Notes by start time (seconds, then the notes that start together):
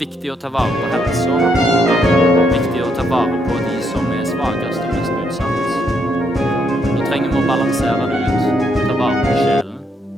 0.58 A#1 C#5, concert bass drum, snare, crash
0.75 A#3 F4 A#4
0.90 F3 A#3 F4 A#4 D#5, snare
1.06 F2 F4 F5, concert bass drum, snare
1.23 A#3 F4 A#4
1.38 F3 A#3 F4 A#4 F#5, snare
1.54 A#1 C#4 F5, concert bass drum, snare
1.70 A#3 F4 A#4, snare
1.85 F3 A#3 F4 A#4 D#5, snare
2.03 F2 F4 C#5, concert bass drum, snare
2.17 A#3 F4 A#4
2.33 F3 A#3 F4 F#4 A#4
2.50 A#1 F3 C#4 F4 C#5, concert bass drum, snare, crash
2.66 A#3 C#4 F4
2.83 A#3 C#4 F4 G#4, snare
2.98 F2 A#4, concert bass drum, snare
3.14 A#3 C#4 F4 F#4
3.30 A#3 C#4 F4 G#4
3.47 A#1 A#4, concert bass drum, snare
3.62 A#3 C#4 F4
3.78 A#3 C#4 F4 C5
3.95 F2 C#5, concert bass drum, snare
4.11 A#3 C#4 F4
4.27 A#3 C#4 F4 D#5
4.43 A1 F3 C4 F4 C5, concert bass drum, snare
4.60 C4 F4
4.74 C4 F4 F5, snare
4.91 A1 C5, concert bass drum, snare
5.07 C4 F4
5.23 C4 F4 D#5
5.39 A#1 C#4 C#5, concert bass drum, snare
5.56 A#3 C#4 F4
5.72 A#3 C#4 F4
5.87 F2, concert bass drum, snare
6.04 A#3 C#4 F4
6.19 A#3 C#4 F4 A#4
6.35 C#2 F3 C#4 F4 G#4 C#5, concert bass drum, snare, crash
6.51 G#3 C#4 F4
6.67 G#3 C#4 F4 C5, snare
6.83 G#1 C#5, concert bass drum, snare
6.99 G#3 C#4 F4 A#4
7.15 G#3 C#4 F4 C5
7.31 C#2 C#5, concert bass drum, snare
7.46 G#3 C#4 F4
7.63 G#3 C#4 F4 D#5
7.79 G#1 F5, concert bass drum, snare
7.95 G#3 C#4 F4
8.11 G#3 C#4 F4 F#5
8.26 C2 G#3 D#4 G#4 D#5, concert bass drum, snare
8.43 G#3 D#4 G#4
8.58 G#3 D#4 G#4 G#5, snare
8.75 C2 D#5, concert bass drum, snare
8.90 G#3 D#4 G#4
9.07 G#3 D#4 G#4 F#5
9.22 C#2 C#4 C#5 F5, concert bass drum, snare
9.38 G#3 C#4 G#4
9.55 G#3 C#4 G#4